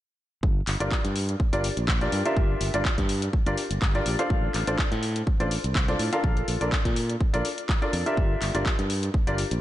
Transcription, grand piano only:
0.80 0.91 D4 medium
0.80 0.91 F4 medium
0.80 0.91 G4 medium
0.80 0.91 A#4 medium
0.80 0.91 D5 medium
1.53 1.64 D4 medium
1.53 1.64 F4 medium
1.53 1.64 G4 medium
1.53 1.64 A#4 medium
1.53 1.64 D5 medium
2.01 2.20 D4 medium
2.01 2.20 F4 medium
2.01 2.20 G4 medium
2.01 2.20 A#4 medium
2.01 2.20 D5 medium
2.25 2.71 D4 medium
2.25 2.71 F4 medium
2.25 2.71 G4 medium
2.25 2.71 A#4 medium
2.25 2.71 E5 medium
2.74 2.85 D4 medium
2.74 2.85 F4 medium
2.74 2.85 G4 medium
2.74 2.85 A#4 medium
2.74 2.85 D5 medium
3.46 3.57 D4 medium
3.46 3.57 F4 medium
3.46 3.57 G4 medium
3.46 3.57 A#4 medium
3.46 3.57 D5 medium
3.95 4.13 D4 medium
3.95 4.13 F4 medium
3.95 4.13 G4 medium
3.95 4.13 A#4 medium
3.95 4.13 D5 medium
4.19 4.64 D4 medium
4.19 4.64 F4 medium
4.19 4.64 A4 medium
4.19 4.64 C5 medium
4.19 4.64 F5 medium
4.68 4.78 D4 medium
4.68 4.78 F4 medium
4.68 4.78 A4 medium
4.68 4.78 C5 medium
4.68 4.78 D5 medium
5.40 5.51 D4 medium
5.40 5.51 F4 medium
5.40 5.51 A4 medium
5.40 5.51 C5 medium
5.40 5.51 D5 medium
5.88 6.07 D4 medium
5.88 6.07 F4 medium
5.88 6.07 A4 medium
5.88 6.07 C5 medium
5.88 6.07 D5 medium
6.13 6.58 D4 medium
6.13 6.58 F4 medium
6.13 6.58 A4 medium
6.13 6.58 A#4 medium
6.13 6.58 F5 medium
6.61 6.72 D4 medium
6.61 6.72 F4 medium
6.61 6.72 A4 medium
6.61 6.72 A#4 medium
6.61 6.72 D5 medium
7.34 7.44 D4 medium
7.34 7.44 F4 medium
7.34 7.44 A4 medium
7.34 7.44 A#4 medium
7.34 7.44 D5 medium
7.82 8.00 D4 medium
7.82 8.00 F4 medium
7.82 8.00 A4 medium
7.82 8.00 A#4 medium
7.82 8.00 D5 medium
8.06 8.51 D4 medium
8.06 8.51 F4 medium
8.06 8.51 G4 medium
8.06 8.51 A#4 medium
8.06 8.51 E5 medium
8.55 8.65 D4 medium
8.55 8.65 F4 medium
8.55 8.65 G4 medium
8.55 8.65 A#4 medium
8.55 8.65 D5 medium
9.27 9.38 D4 medium
9.27 9.38 F4 medium
9.27 9.38 G4 medium
9.27 9.38 A#4 medium
9.27 9.38 D5 medium

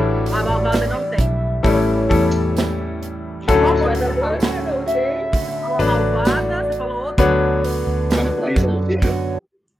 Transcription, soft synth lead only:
0.00 0.30 C#5 medium
0.29 1.19 D5 loud
1.21 1.68 E5 loud
1.66 3.04 C#5 medium
4.87 5.82 E5 loud
5.81 7.20 D5 loud
7.19 7.66 C#5 loud
7.64 8.60 B4 loud
8.58 8.98 A4 medium
8.96 9.06 D5 medium
9.04 9.39 C#5 loud

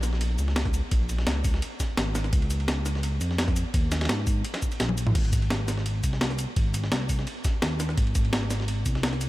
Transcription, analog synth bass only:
0.00 0.37 A#1 loud
0.39 0.82 C#2 medium
0.92 1.26 A#1 loud
1.27 1.61 C#2 medium
1.97 2.31 G#1 medium
2.33 3.20 C#2 medium
3.21 3.64 F2 medium
3.74 4.08 D#2 loud
4.10 4.43 G#2 medium
4.80 5.14 A#1 medium
5.15 6.02 G#1 loud
6.04 6.47 C2 medium
6.56 6.90 G#1 loud
6.92 7.26 C2 medium
7.62 7.96 D#2 loud
7.98 8.84 G#1 loud
8.86 9.29 C2 medium

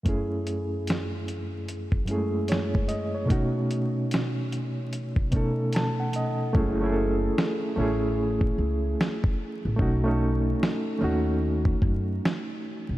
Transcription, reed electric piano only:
0.03 1.26 F#2 medium
0.03 1.27 A3 medium
0.03 1.28 C#4 medium
0.07 1.28 E4 medium
0.07 1.29 G#4 medium
2.05 3.01 F#2 medium
2.05 2.16 G#3 medium
2.05 3.02 C#4 medium
2.10 3.05 A3 medium
2.10 3.03 E4 medium
2.10 3.03 G#4 medium
2.49 2.88 C#5 medium
2.88 3.13 D#5 medium
3.15 3.53 C#5 medium
3.25 4.49 B2 medium
3.25 4.50 A3 medium
3.25 4.51 C#4 medium
3.30 4.51 D#4 medium
3.30 4.52 F#4 medium
5.31 6.26 B2 medium
5.31 6.26 A3 medium
5.31 6.27 C#4 medium
5.35 6.28 D#4 medium
5.35 6.28 A4 medium
5.75 5.98 A5 medium
6.00 6.13 F#5 medium
6.16 6.53 D#5 medium
6.53 6.73 A3 medium
6.53 6.74 C#4 medium
6.53 6.75 E4 medium
6.59 6.76 G#4 medium
6.80 7.55 A3 medium
6.80 7.56 C#4 medium
6.80 7.56 E4 medium
6.86 6.88 G#4 medium
6.92 7.61 A4 medium
7.76 8.97 A3 medium
7.76 8.98 C#4 medium
7.76 8.99 E4 medium
7.81 9.00 G#4 medium
9.76 9.97 A3 medium
9.76 9.98 C#4 medium
9.76 9.99 D#4 medium
9.82 10.00 F#4 medium
10.04 10.78 A3 medium
10.04 10.79 C#4 medium
10.04 10.80 D#4 medium
10.09 10.81 A4 medium
10.99 12.21 A3 medium
10.99 12.22 C#4 medium
10.99 12.23 D#4 medium
11.04 12.24 F#4 medium

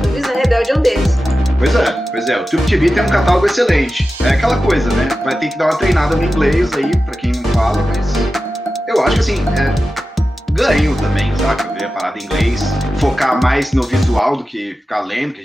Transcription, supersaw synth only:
0.04 0.17 C4 medium
0.04 0.17 D#4 medium
0.04 0.17 G4 medium
0.04 0.17 A#4 medium
0.04 0.17 D#5 medium
0.95 1.03 C4 medium
0.95 1.03 D#4 medium
0.95 1.03 G4 medium
0.95 1.03 A#4 medium
0.95 1.03 D#5 medium
1.05 1.64 D#4 medium
1.05 1.64 F4 medium
1.05 1.64 D5 medium
1.66 1.79 C4 medium
1.66 1.79 D#4 medium
1.66 1.79 F4 medium
1.66 1.79 A#4 medium
1.66 1.79 D5 medium
2.58 2.65 C4 medium
2.58 2.65 D#4 medium
2.58 2.65 F4 medium
2.58 2.65 A#4 medium
2.58 2.65 D5 loud
2.67 3.26 D#4 medium
2.67 3.26 D5 medium
3.28 3.41 C4 medium
3.28 3.41 D#4 medium
3.28 3.41 F4 medium
3.28 3.41 A#4 medium
3.28 3.41 D5 medium
4.20 4.27 C4 medium
4.20 4.27 D#4 medium
4.20 4.27 F4 medium
4.20 4.27 A#4 medium
4.20 4.27 D5 medium
4.30 4.88 A#3 medium
4.30 4.88 F4 medium
4.30 4.88 G4 medium
4.30 4.88 A4 medium
4.30 4.88 D5 medium
4.90 5.03 A#3 medium
4.90 5.03 F4 medium
4.90 5.03 G4 medium
4.90 5.03 A4 medium
4.90 5.03 D5 medium
5.82 5.89 A#3 medium
5.82 5.89 F4 medium
5.82 5.89 G4 medium
5.82 5.89 A4 medium
5.82 5.89 D5 medium
6.53 6.66 A#3 medium
6.53 6.66 F4 medium
6.53 6.66 G4 medium
6.53 6.66 A4 medium
6.53 6.66 D5 medium
7.44 7.52 A#3 medium
7.44 7.52 F4 medium
7.44 7.52 G4 medium
7.44 7.52 A4 medium
7.44 7.52 D5 loud
7.54 8.12 A#3 medium
7.54 8.12 F4 medium
8.15 8.28 A#3 medium
8.15 8.28 F4 medium
8.15 8.28 G4 medium
8.15 8.28 A4 medium
8.15 8.28 D5 medium
9.06 9.14 A#3 medium
9.06 9.14 F4 medium
9.06 9.14 G4 medium
9.06 9.14 A4 medium
9.06 9.14 D5 loud
9.16 9.75 A#3 medium
9.16 9.75 G4 medium
9.16 9.75 D5 medium
9.77 9.90 A#3 medium
9.77 9.90 F4 medium
9.77 9.90 G4 medium
9.77 9.90 A4 medium
9.77 9.90 D5 medium
10.69 10.76 A#3 medium
10.69 10.76 F4 medium
10.69 10.76 G4 medium
10.69 10.76 A4 medium
10.69 10.76 D5 loud
10.78 11.37 G4 medium
11.39 11.52 C4 medium
11.39 11.52 D#4 medium
11.39 11.52 G4 medium
11.39 11.52 A#4 medium
11.39 11.52 D#5 medium
12.31 12.38 C4 medium
12.31 12.38 D#4 medium
12.31 12.38 G4 medium
12.31 12.38 A#4 medium
12.31 12.38 D#5 loud
13.01 13.14 C4 medium
13.01 13.14 D#4 medium
13.01 13.14 G4 medium
13.01 13.14 A#4 medium
13.01 13.14 D#5 medium
13.93 14.00 C4 medium
13.93 14.00 D#4 medium
13.93 14.00 G4 medium
13.93 14.00 A#4 medium
13.93 14.00 D#5 loud
14.03 14.19 C4 medium
14.03 14.19 D#4 medium
14.03 14.19 A#4 medium
14.03 14.19 D5 medium

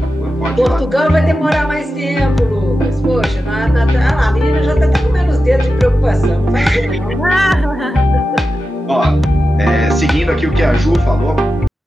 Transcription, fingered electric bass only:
0.00 0.63 C2 medium
1.09 1.30 E2 medium
2.19 3.63 G1 medium
3.67 4.72 C2 medium
4.76 5.77 C2 medium
5.81 7.49 G1 medium
7.96 8.16 C2 medium
9.05 10.49 D2 medium
10.52 11.57 G1 medium
11.62 11.68 G1 medium

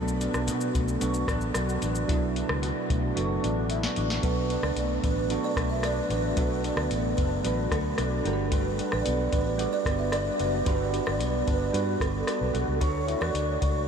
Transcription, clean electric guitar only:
0.00 2.08 B2 medium
0.00 0.74 A3 medium
0.00 0.20 D4 medium
0.00 0.47 F#4 medium
0.21 1.28 D4 medium
0.47 1.01 F#4 medium
0.74 2.89 A3 medium
1.01 1.55 F#4 medium
1.28 1.82 D4 medium
1.56 2.62 F#4 medium
1.83 2.36 D4 medium
2.09 4.22 B2 medium
2.36 3.43 D4 medium
2.62 3.16 F#4 medium
2.90 4.77 A3 medium
3.16 3.70 F#4 medium
3.43 3.97 D4 medium
3.70 3.84 E4 medium
3.84 4.23 F#4 medium
3.97 4.50 D4 medium
4.23 6.36 B2 medium
4.23 5.31 F#4 medium
4.51 5.04 D4 medium
4.77 5.56 A3 medium
5.04 5.83 D4 medium
5.31 6.10 F#4 medium
5.57 6.89 A3 medium
5.84 6.64 D4 medium
6.10 6.37 F#4 medium
6.37 8.30 B2 medium
6.37 7.44 F#4 medium
6.64 7.17 D4 medium
6.91 7.70 A3 medium
7.17 7.97 D4 medium
7.45 8.51 F#4 medium
7.72 8.30 A3 medium
7.98 8.78 D4 medium
8.24 8.50 G3 medium
8.51 10.65 G3 medium
8.51 9.58 F#4 medium
8.78 9.32 D4 medium
9.05 9.84 B3 medium
9.32 10.12 D4 medium
9.58 10.39 F#4 medium
9.85 11.18 B3 medium
10.12 10.92 D4 medium
10.39 10.67 F#4 medium
10.67 12.81 G3 medium
10.67 11.73 F#4 medium
10.93 11.46 D4 medium
11.19 12.00 B3 medium
11.46 12.27 D4 medium
11.73 12.53 F#4 medium
12.01 12.87 B3 medium
12.27 13.10 D4 medium
12.54 13.07 F#4 medium
12.81 13.86 C#5 medium
13.07 13.20 E4 medium
13.20 13.60 F#4 soft
13.33 13.88 D4 medium
13.61 13.88 F#4 medium

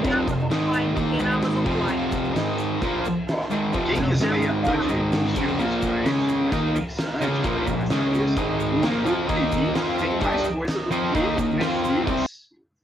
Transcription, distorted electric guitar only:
0.03 0.26 F2 medium
0.03 0.26 C3 medium
0.03 0.27 F3 loud
0.27 0.46 F2 medium
0.27 0.46 C3 medium
0.50 0.96 G#2 medium
0.50 0.93 D#3 medium
0.50 0.95 G#3 medium
0.94 1.18 D#3 medium
0.94 1.19 A#3 loud
0.94 1.19 D#4 loud
1.19 1.65 G#2 medium
1.19 1.65 D#3 loud
1.19 1.65 G#3 loud
1.65 1.87 F2 medium
1.65 1.87 C3 medium
1.65 1.88 F3 medium
1.88 2.35 F2 loud
1.88 2.35 C3 loud
1.88 2.36 F3 loud
2.35 2.81 G#2 medium
2.35 2.81 D#3 medium
2.35 2.81 G#3 medium
2.82 3.04 A#2 loud
2.82 3.05 F3 loud
2.82 3.05 A#3 loud
3.50 3.73 G#2 medium
3.50 3.74 D#3 medium
3.50 3.74 G#3 medium
3.73 3.96 F2 loud
3.73 3.97 C3 loud
3.73 3.97 F3 loud
3.98 4.16 F2 medium
3.98 4.16 C3 medium
4.20 4.66 G#2 medium
4.20 4.66 D#3 medium
4.20 4.67 G#3 medium
4.67 4.89 D#3 loud
4.67 4.90 A#3 medium
4.67 4.90 D#4 loud
4.90 5.35 G#2 medium
4.90 5.36 D#3 loud
4.90 5.36 G#3 loud
5.36 5.59 F2 medium
5.36 5.59 C3 loud
5.36 5.59 F3 loud
5.59 6.05 A#2 medium
5.59 6.05 F3 loud
5.59 6.05 A#3 loud
6.06 6.51 C#3 medium
6.06 6.51 G#3 medium
6.06 6.52 C#4 loud
6.51 6.74 D#3 medium
6.51 6.74 A#3 medium
6.51 6.75 D#4 loud
7.21 7.44 C#3 medium
7.21 7.44 G#3 loud
7.21 7.44 C#4 loud
7.44 7.66 A#2 medium
7.44 7.67 F3 loud
7.44 7.67 A#3 loud
7.67 7.86 A#2 medium
7.67 7.86 F3 medium
7.90 8.36 C#3 medium
7.90 8.36 G#3 medium
7.90 8.37 C#4 loud
8.37 8.82 G#2 loud
8.37 8.82 D#3 loud
8.37 8.83 G#3 loud
8.82 9.04 A#2 loud
8.82 9.03 F3 loud
8.82 9.06 A#3 loud
9.05 9.27 F3 loud
9.05 9.28 C4 loud
9.05 9.29 F4 loud
9.28 9.74 D#3 medium
9.28 9.74 A#3 loud
9.28 9.75 D#4 loud
9.74 10.21 F3 loud
9.74 10.20 C4 medium
9.74 10.21 F4 loud
10.21 10.44 G3 loud
10.21 10.44 D4 medium
10.21 10.45 G4 loud
10.91 11.14 F3 medium
10.91 11.14 C4 loud
10.91 11.14 F4 loud
11.14 11.37 D#3 loud
11.14 11.37 A#3 loud
11.14 11.37 D#4 loud
11.38 11.56 D#3 medium
11.38 11.56 A#3 medium
11.60 12.08 F3 loud
11.60 12.09 C4 loud
11.60 12.09 F4 medium
12.08 12.26 C3 medium
12.08 12.26 G3 loud
12.08 12.26 C4 loud

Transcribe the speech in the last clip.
Tem na Amazon Prime. Tem na Amazon Prime. Ó, quem não, quiser ir atrás de, de, uns filmes mais, mais pensantes aí, mais cabeça, o Tube TV tem mais coisa do que Netflix